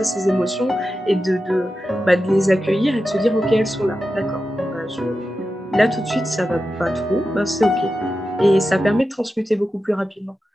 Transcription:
upright piano
Already playing: F#1 F#2 A#3 C#4 C#5 D#5 E5 F#5 G#5
0.29 B2 D#5
0.69 F#3 F#5
1.11 D#4
1.50 B4
1.84 D#5
1.89 G#2 C#5
2.28 D#3 B4
2.67 G#3 C#5
3.05 D#5
3.11 E5
3.17 D#5
3.42 C#2 E5
3.81 G#2
4.01 D#5
4.21 C#3
4.58 C#5
4.98 B2 B4
5.38 F#3
5.73 D#3 F#5
6.10 E5
6.50 E2
6.86 B2 D#5
7.25 E3
7.63 F#5
8.01 F#2
8.39 D#3 A#4
8.78 F#2

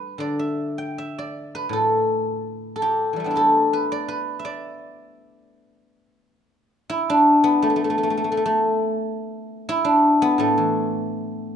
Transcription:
guzheng
Already playing: G3 D4 G4 A4 B4
0.18 D3 D5
0.39 E5
0.78 G5
0.98 E5
1.18 D5
1.55 B4
1.69 A2 A4
2.76 A4
2.82 G4
3.13 E3 G3
3.20 A3
3.24 B3 D4
3.31 E4
3.36 G4 A4
3.73 B4
3.92 D5
4.08 B4
4.39 E5
4.45 D5
6.90 E4
7.10 D4
7.44 B3
7.62 A3
7.70 A3
7.76 A3
7.84 A3
7.90 A3
7.98 A3
8.03 A3
8.10 A3
8.17 A3
8.24 A3
8.32 A3
8.37 A3
8.46 A3
9.69 E4
9.85 D4
10.22 B3
10.38 A2 A3
10.58 E3

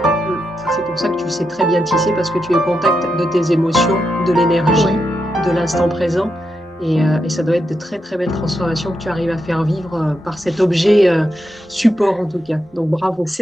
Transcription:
grand piano
0.04 A1 D5 A5 D6
0.67 C5 A5 C6
1.00 F3 C4 F4
1.61 A4 A5
1.91 A1 C5 A5 C6
2.53 D5 D6
2.85 F3 C4 F4 D#5 C6 D#6
3.75 A#1 F3 A#3 D4 C5 F5 C6
4.35 A#4 A#5
4.67 C2 E3 A#3 D4 A4 A5
5.35 G4 G5
5.73 F2 F4 C5 F5
6.95 F3 A3 C4
8.27 F1 C2
10.85 F4 A4
10.89 C5

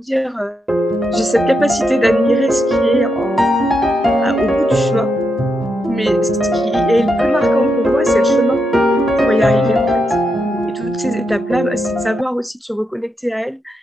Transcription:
grand piano
0.68 F3 G#4 C5
0.91 G#3
1.02 D#5
1.13 F4 C#5 F5
1.36 F3 D#5 G5
1.58 G#3
1.70 F5
1.81 F4 C5 D#5
2.04 A#3 A#4 C#5
2.27 C#4
2.48 F4 G#4 C5
2.71 A#3 A#4 C#5
2.93 C#4
3.16 F4
3.38 A#3 G5 A#5
3.60 C#4
3.71 G#5
3.82 G4 D#5 G5
4.04 A#3 C#5 F5
4.27 C#4
4.38 D#5
4.48 G4 A#4 C#5
4.71 C3 G#4 C5
4.94 G#3
5.16 G#3 F4
5.38 C3
5.61 G3
5.84 G3 E4
6.06 F3 G#4 C5
6.29 G#3
6.41 D#5
6.52 F4 C#5 F5
6.74 F3 D#5 G5
6.97 G#3
7.08 F5
7.19 F4 C5 D#5
7.41 A#3 A#4 C#5
7.63 C#4
7.85 F4 G#4 C5
8.07 A#3 A#4 C#5
8.29 C#4
8.51 F4
8.73 A#3 G4 A#4
8.97 C#4
9.08 C#5
9.19 C#4 G4 C5 D#5
9.42 C3 C5 E5
9.65 A#3
9.76 F5
9.87 A#3 G4 E5 G5
10.11 F3 F5 G#5
10.34 G#3
10.57 F4
10.81 F3
11.04 G#3
11.28 F4
11.50 F3 C5
11.74 G#3
11.85 D#5
11.96 F4 F5

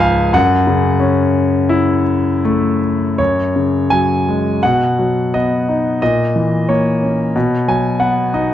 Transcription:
grand piano
Already playing: C#2 G#2 F3 G#5 A5 B5
0.00 F5
0.33 F#2 F#5
0.67 C#3
1.00 C#4
1.69 E4
2.45 A3
3.18 F#2 C#5
3.56 C#3
3.90 F#3 G#5
4.29 G#3
4.63 B2 F#5
4.99 F#3
5.34 B3 D#5
5.69 D#4
6.02 A#2 D#5
6.36 E3
6.69 A#3 C#5
7.03 C#4
7.36 B2
7.68 F#3 G#5
8.00 B3 F#5
8.34 D#4 D#5

